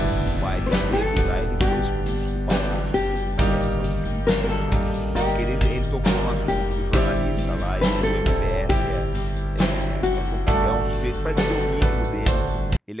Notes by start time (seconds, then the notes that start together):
Already playing: G1 G2 D3 E3 G3 B3 D4 E4 G4, impact
0.04 shaker
0.27 closed hi-hat
0.48 G1 G3 B3 D4 G4, shaker
0.66 C5
0.71 G2 E3 G3 B3 D4 G4 B4, snare, closed hi-hat, shaker
0.93 G3 B3 D4 G4 A4, closed hi-hat, shaker
1.16 E1 G3 B3 D4 G4, kick, closed hi-hat
1.38 shaker
1.59 G1 G3 B3 D4 G4, kick, closed hi-hat, shaker
1.82 G3 B3 D4 G4, shaker
2.05 G3 B3 D4 G4, closed hi-hat
2.28 shaker
2.49 G2 E3 G3 B3 D4 G4, snare, closed hi-hat, shaker
2.72 shaker
2.94 F#1 G3 B3 D4 G4, closed hi-hat, shaker
3.16 G3 B3 D4 G4, shaker
3.38 G1 G2 D#3 G3 A#3 D#4 G4, kick, closed hi-hat, shaker
3.61 closed hi-hat, shaker
3.84 closed hi-hat
4.05 G1 A#3 D#4 G4, shaker
4.09 G3
4.27 G2 D#3 G3 A#3 D#4 G4 A#4, snare, closed hi-hat, shaker
4.44 A#4
4.49 A4, shaker
4.71 A1 G3 A#3 D#4 G4, kick, closed hi-hat
4.94 shaker
5.15 G1 G3 A#3 D#4 G4 A#4, closed hi-hat, shaker
5.19 G4
5.38 G3 A#3 D#4 G4, shaker
5.60 G3 A#3 D#4 G4, kick, closed hi-hat
5.83 shaker
6.03 G2 D#3 G3 A#3 D#4 G4 A#4, snare, closed hi-hat, shaker
6.27 shaker
6.48 F1 G3 A#3 D#4 G4, closed hi-hat, shaker
6.52 G4
6.70 G3 A#3 D#4 G4, shaker
6.93 G1 G2 E3 G3 C4 E4 G4, kick, closed hi-hat, shaker
7.16 shaker
7.38 closed hi-hat
7.59 G1 C4 E4 G4, shaker
7.63 G3
7.81 G2 E3 G3 C4 E4 G4 A4 B4, snare, closed hi-hat, shaker
8.03 A4, shaker
8.26 E1 G3 C4 E4 A4, kick, closed hi-hat
8.47 G3 C4 E4 G4, shaker
8.69 G1 G3 C4 E4 G4, kick, closed hi-hat, shaker
8.92 G3 C4 E4 G4, shaker
9.13 G3 C4 E4 G4, closed hi-hat
9.36 shaker
9.58 G2 E3 G3 C4 E4 G4, snare, closed hi-hat, shaker
9.80 shaker
10.03 F#1 G3 C4 E4 F#4 G4, closed hi-hat, shaker
10.25 G3 C4 E4 G4, shaker
10.47 G1 G2 D3 G3 A3 D4 F#4 A4, kick, closed hi-hat, shaker
10.70 shaker
10.93 closed hi-hat
11.13 G1 G3 D4 F#4 A4, shaker
11.35 G2 D3 G3 A3 D4 F#4 A4 B4, snare, closed hi-hat, shaker
11.39 A4
11.58 G3 D4 F#4 A4, closed hi-hat, shaker
11.80 A1 A3 D4 F#4 A4 B4, kick, closed hi-hat
12.04 shaker
12.25 G1 G3 A3 D4 F#4 A4 C5, kick, closed hi-hat, shaker
12.48 G3 D4 F#4 A4, shaker
12.71 G3 D4, kick, closed hi-hat